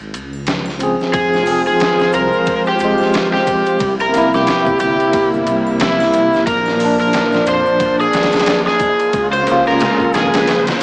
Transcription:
0.00 G#1, shaker
0.14 C#2, ride, shaker
0.33 triangle, shaker
0.46 snare, ride, shaker
0.66 snare, triangle
0.79 F3 C4, ride, shaker
0.83 G#4
1.00 snare, shaker
1.13 F1 F3 G#3 F4 G#4 C5, kick, ride, shaker
1.34 snare, triangle
1.43 F3, shaker
1.47 C4, open hi-hat
1.51 G#4
1.66 F1 G#4, shaker
1.79 snare, ride, shaker
1.99 snare, shaker
2.12 C2 A#4, ride, shaker
2.32 shaker
2.45 kick, ride, shaker
2.66 G4, shaker
2.75 F3
2.79 C2 C4, ride, shaker
2.84 G#3
2.98 snare, triangle, shaker
3.13 snare, ride, shaker
3.33 G4, snare
3.47 kick, ride, shaker
3.66 ride, shaker
3.79 C2 C3 G3 A#3 E4, kick, ride, shaker
4.00 A#4, ride, triangle
4.09 C3
4.13 A#3, snare, ride, shaker
4.18 E4
4.33 C2 G4, snare, shaker
4.47 snare, ride, shaker
4.66 kick, shaker
4.79 G1 G4, ride, shaker
5.00 ride, shaker
5.13 kick, ride, shaker
5.33 G1, shaker
5.46 C2, ride, shaker
5.67 triangle, shaker
5.80 E4, snare, ride, shaker
6.00 snare, triangle
6.13 ride, shaker
6.33 snare, shaker
6.46 A#1 F3 D4 A#4, kick, ride, riser, shaker
6.66 snare, triangle
6.76 A#2, shaker
6.80 F3, open hi-hat
6.85 D4
6.99 A#1 A#4, shaker
7.12 snare, ride, shaker
7.32 snare, shaker
7.46 F2 C5, ride, shaker
7.66 shaker
7.80 kick, ride, shaker
8.00 G#4, shaker
8.13 G#1, snare, ride, shaker
8.23 snare, ride
8.32 snare, ride, triangle, shaker
8.39 snare, ride
8.46 snare, ride, shaker
8.67 G#4, snare
8.80 kick, ride, shaker
8.99 ride, shaker
9.13 C#2 C#3 G#3 F4, kick, ride, shaker
9.33 C5, ride, triangle, shaker
9.43 C#3
9.47 A#3, snare, ride, shaker
9.51 F4
9.66 C#2 A#4, snare, shaker
9.79 snare, ride, shaker
10.00 kick, shaker
10.13 G#1 G#4, snare, ride, shaker
10.33 snare, ride, shaker
10.47 snare, ride, shaker
10.67 snare, ride, shaker

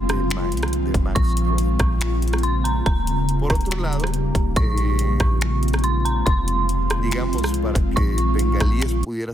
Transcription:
Already playing: F1 D#3 F3 G#3 C4 F4 C6
0.09 cross-stick, closed hi-hat
0.30 finger snap, closed hi-hat
0.52 C2, closed hi-hat
0.57 closed hi-hat
0.63 cross-stick, closed hi-hat
0.68 closed hi-hat
0.73 closed hi-hat
0.94 F1, kick, closed hi-hat
1.15 A#1 C#3 A#3 C#6, kick, closed hi-hat
1.37 closed hi-hat
1.58 closed hi-hat
1.79 A#1, kick, cross-stick, closed hi-hat
2.01 finger snap, closed hi-hat
2.22 closed hi-hat
2.28 closed hi-hat
2.33 cross-stick, closed hi-hat
2.38 closed hi-hat
2.43 C6, closed hi-hat
2.64 A#5, closed hi-hat
2.86 D#1 G3 A#3 D#4 G4 A#5, kick, closed hi-hat
3.07 closed hi-hat
3.29 closed hi-hat
3.50 D#1, kick, cross-stick, closed hi-hat
3.55 closed hi-hat
3.61 closed hi-hat
3.66 closed hi-hat
3.71 finger snap, closed hi-hat
3.93 closed hi-hat
4.00 closed hi-hat
4.04 cross-stick, closed hi-hat
4.14 closed hi-hat
4.35 D#1, kick, closed hi-hat
4.56 A#1 G#3 C4 F4 C#6, kick, closed hi-hat
4.78 closed hi-hat
4.99 closed hi-hat
5.20 A#1, kick, cross-stick, closed hi-hat
5.41 finger snap, closed hi-hat
5.63 closed hi-hat
5.68 closed hi-hat
5.73 cross-stick, closed hi-hat
5.79 closed hi-hat
5.84 C6, closed hi-hat
6.05 A#5, closed hi-hat
6.26 F1 D#3 F3 C4 F4 C6, kick, closed hi-hat
6.48 closed hi-hat
6.69 closed hi-hat
6.90 cross-stick, closed hi-hat
7.11 finger snap, closed hi-hat
7.33 C2, closed hi-hat
7.38 closed hi-hat
7.44 cross-stick, closed hi-hat
7.49 closed hi-hat
7.54 closed hi-hat
7.75 F1, kick, closed hi-hat
7.96 A#1 C#3 A#3 C#6, kick, closed hi-hat
8.18 closed hi-hat
8.39 closed hi-hat
8.60 A#1, kick, cross-stick, closed hi-hat
8.82 finger snap, closed hi-hat

